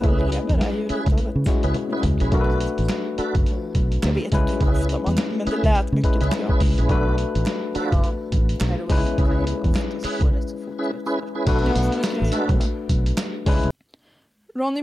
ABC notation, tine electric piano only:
X:1
M:4/4
L:1/8
Q:"Swing 16ths" 1/4=105
K:Bdor
V:1 name="Tine electric piano"
[G,CEB]4- [G,CEB] [G,CEF]3 | [A,DF^AB]6- [=A,DF^AB] [G,CEB]- | [G,CEB]4- [G,CEB] [G,CEB]3 | [A,DFB]6- [A,DFB] [G,C^DEB]- |
[G,C^DEB]6- [G,CDEB] z | [A,DFB]6- [A,DFB] [G,CDEB] |]